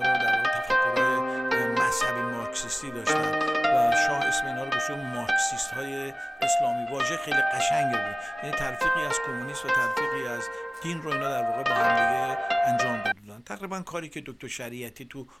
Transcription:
Already playing: D#5 F5
0.04 G5
0.15 G5
0.20 G5
0.28 G5
0.33 G5
0.45 D#5
0.70 C5
0.96 C3 C5
1.51 A#4
1.76 C5
2.01 D#5
3.07 D#3 D#5
3.15 D#5
3.23 D#5
3.33 D#5
3.41 D#5
3.47 D#5
3.55 D#5
3.64 F5
3.92 G5
4.21 G5
4.72 D#5
5.29 G5
6.42 F5
7.00 D#5
7.31 G5
7.60 F5
7.93 D#5
8.53 D#5
8.81 C5
9.10 A#4
9.68 C5
9.97 A#4
11.11 F5
11.66 D#5
11.70 F4
11.76 G4
11.80 A#4
11.84 C5 D#5
11.90 F5
11.97 G5
12.50 F5
12.79 D#5
13.05 G5

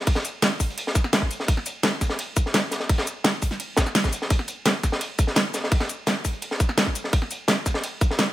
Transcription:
0.06 kick, closed hi-hat, open hi-hat, ride bell
0.15 snare
0.25 closed hi-hat, shaker
0.42 snare, closed hi-hat, ride bell, shaker
0.60 kick, closed hi-hat, open hi-hat, shaker
0.70 closed hi-hat
0.78 closed hi-hat, ride bell
0.87 snare
0.95 kick, closed hi-hat, shaker
1.04 snare
1.13 snare, closed hi-hat, ride bell
1.22 kick
1.31 closed hi-hat, shaker
1.40 snare
1.48 kick, closed hi-hat, ride bell
1.57 snare
1.66 closed hi-hat, shaker
1.83 snare, closed hi-hat, ride bell, shaker
2.01 kick, snare, closed hi-hat, shaker
2.09 snare
2.19 closed hi-hat, ride bell
2.36 kick, closed hi-hat, shaker
2.46 snare
2.54 snare, closed hi-hat, ride bell
2.71 snare, closed hi-hat, shaker
2.80 snare
2.89 kick, closed hi-hat, open hi-hat, ride bell
2.98 snare
3.07 closed hi-hat, shaker
3.24 snare, closed hi-hat, ride bell, shaker
3.42 kick, closed hi-hat, open hi-hat, shaker
3.51 snare, closed hi-hat
3.60 closed hi-hat, ride bell
3.77 kick, snare, closed hi-hat, shaker
3.86 snare, shaker
3.95 snare, closed hi-hat, ride bell
4.04 kick, snare, shaker
4.13 closed hi-hat, shaker
4.22 snare
4.30 kick, closed hi-hat, ride bell
4.39 snare
4.48 closed hi-hat, shaker
4.65 snare, closed hi-hat, ride bell, shaker
4.83 kick, snare, closed hi-hat, shaker
4.92 snare
5.01 closed hi-hat, ride bell
5.19 kick, closed hi-hat, shaker
5.27 snare
5.36 snare, closed hi-hat, ride bell
5.54 snare, closed hi-hat, shaker
5.64 snare
5.71 kick, closed hi-hat, open hi-hat, ride bell
5.80 snare
5.89 closed hi-hat, shaker
6.07 snare, closed hi-hat, ride bell, shaker
6.25 kick, closed hi-hat, open hi-hat, shaker
6.33 closed hi-hat
6.42 closed hi-hat, ride bell
6.51 snare
6.60 kick, closed hi-hat, shaker
6.69 snare
6.78 snare, closed hi-hat, ride bell
6.86 kick
6.95 closed hi-hat, shaker
7.04 snare
7.13 kick, closed hi-hat, ride bell
7.22 snare
7.31 closed hi-hat, shaker
7.48 snare, closed hi-hat, ride bell, shaker
7.66 kick, snare, closed hi-hat, shaker
7.74 snare
7.83 closed hi-hat, ride bell
8.01 kick, closed hi-hat, shaker
8.11 snare
8.19 snare, closed hi-hat, ride bell

